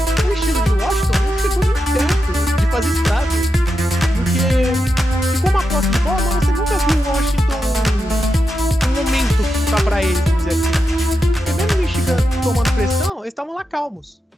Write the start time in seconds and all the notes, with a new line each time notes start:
0.07 A1 E4, snare, closed hi-hat, shaker
0.18 A4, kick, snare, clap, closed hi-hat, shaker
0.31 A1 E4, closed hi-hat, shaker
0.41 A1 E4, open hi-hat
0.55 A1 E4, closed hi-hat, shaker
0.66 G4, kick, closed hi-hat, shaker
0.79 A1, snare, closed hi-hat, shaker
0.90 A1, closed hi-hat, open hi-hat
1.03 A2, kick, closed hi-hat, shaker
1.14 kick, snare, clap, closed hi-hat, shaker
1.27 A1, closed hi-hat, shaker
1.38 A1, closed hi-hat, open hi-hat
1.51 A1, closed hi-hat, shaker
1.62 A4, kick, closed hi-hat, shaker
1.75 D2 D4, snare, closed hi-hat, shaker
1.86 D2 D4, closed hi-hat, open hi-hat
1.99 D2 D4, snare, closed hi-hat, shaker
2.10 G4, kick, snare, clap, closed hi-hat, shaker
2.23 D2 D4, closed hi-hat, shaker
2.34 D2 D4, closed hi-hat, open hi-hat
2.47 D2 D4, closed hi-hat, shaker
2.58 E4, kick, closed hi-hat, shaker
2.71 D2, closed hi-hat, shaker
2.82 E2, closed hi-hat, open hi-hat
2.95 D2, snare, closed hi-hat, shaker
3.06 kick, snare, clap, closed hi-hat, open hi-hat, shaker
3.19 D2, snare, closed hi-hat, shaker
3.30 D2, snare, closed hi-hat, open hi-hat
3.43 D2, closed hi-hat, shaker
3.54 F4, kick, closed hi-hat, shaker
3.67 F2 F3, snare, clap, closed hi-hat, shaker
3.78 F2 F3, closed hi-hat, open hi-hat
3.91 F2 F3, snare, closed hi-hat, shaker
4.02 E4, kick, snare, clap, closed hi-hat, shaker
4.15 F2 F3, closed hi-hat, shaker
4.26 F2 F3, open hi-hat
4.39 F2 F3, closed hi-hat, shaker
4.50 C4, kick, closed hi-hat, shaker
4.63 F2, snare, closed hi-hat, shaker
4.74 G2, closed hi-hat, open hi-hat
4.87 F2, kick, closed hi-hat, shaker
4.98 kick, snare, clap, closed hi-hat, shaker
5.11 F2, closed hi-hat, shaker
5.22 F2, closed hi-hat, open hi-hat
5.34 F2, closed hi-hat, shaker
5.46 G4, kick, closed hi-hat, shaker
5.59 G1 G3, snare, closed hi-hat, shaker
5.70 G1 G3, closed hi-hat, open hi-hat
5.83 G1 G3, snare, closed hi-hat, shaker
5.94 F4, kick, snare, clap, closed hi-hat, shaker
6.07 G1 G3, closed hi-hat, shaker
6.18 G1 G3, closed hi-hat, open hi-hat
6.31 G1 G3, closed hi-hat, shaker
6.42 D4, kick, closed hi-hat, shaker
6.55 G1, closed hi-hat, shaker
6.66 A1, closed hi-hat, open hi-hat
6.79 G1, snare, closed hi-hat, shaker
6.90 kick, snare, clap, closed hi-hat, open hi-hat, shaker
7.03 G1, snare, closed hi-hat, shaker
7.14 G1, snare, closed hi-hat, open hi-hat
7.27 G1, closed hi-hat, shaker
7.38 A4, kick, closed hi-hat, shaker
7.51 A1 A3, snare, clap, closed hi-hat, shaker
7.62 A1 A3, closed hi-hat, open hi-hat
7.75 A1 A3, snare, closed hi-hat, shaker
7.86 G4, kick, snare, clap, closed hi-hat, shaker
7.99 A1 A3, closed hi-hat, shaker
8.09 A1 A3, open hi-hat
8.23 A1 A3, closed hi-hat, shaker
8.34 E4, kick, closed hi-hat, shaker
8.47 A1, snare, closed hi-hat, shaker
8.58 A#1, closed hi-hat, open hi-hat
8.71 A1, kick, closed hi-hat, shaker
8.82 kick, snare, clap, closed hi-hat, shaker
8.94 A1, snare, closed hi-hat, shaker
9.06 A1, snare, closed hi-hat, open hi-hat
9.13 snare, closed hi-hat
9.19 A1, snare, closed hi-hat, shaker
9.24 snare, closed hi-hat
9.30 A4, kick, closed hi-hat, crash, shaker
9.43 D2 D4, snare, closed hi-hat, shaker
9.54 D2 D4, closed hi-hat, open hi-hat
9.66 D2 D4, snare, closed hi-hat, shaker
9.78 G4, kick, snare, clap, closed hi-hat, shaker
9.91 D2 D4, closed hi-hat, shaker
10.02 D2 D4, closed hi-hat, open hi-hat
10.15 D2 D4, closed hi-hat, shaker
10.26 E4, kick, closed hi-hat, shaker
10.39 D2, closed hi-hat, shaker
10.50 E2, closed hi-hat, open hi-hat
10.63 D2, snare, closed hi-hat, shaker
10.73 kick, snare, clap, closed hi-hat, open hi-hat, shaker
10.87 D2, snare, closed hi-hat, shaker
10.98 D2, snare, closed hi-hat, open hi-hat
11.11 D2, closed hi-hat, shaker
11.22 F4, kick, closed hi-hat, shaker
11.35 F2 F3, snare, clap, closed hi-hat, shaker
11.46 F2 F3, closed hi-hat, open hi-hat
11.59 F2 F3, snare, closed hi-hat, shaker
11.70 E4, kick, snare, clap, closed hi-hat, shaker
11.83 F2 F3, closed hi-hat, shaker
11.94 F2 F3, open hi-hat
12.07 F2 F3, closed hi-hat, shaker
12.18 C4, kick, closed hi-hat, shaker
12.31 F2, snare, closed hi-hat, shaker
12.42 G2, closed hi-hat, open hi-hat
12.55 F2, kick, closed hi-hat, shaker
12.66 kick, snare, clap, closed hi-hat, shaker
12.79 F2, closed hi-hat, shaker
12.90 F2, closed hi-hat, open hi-hat
13.03 F2, closed hi-hat, shaker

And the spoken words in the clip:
O estilo de Washington não chegou nem perto de fazer estrago. Porque ficou uma posse de bola, mas você nunca viu Washington um momento tá para eles, vamos dizer assim. Porque mesmo Michigan tomando pressão, eles estavam lá calmos.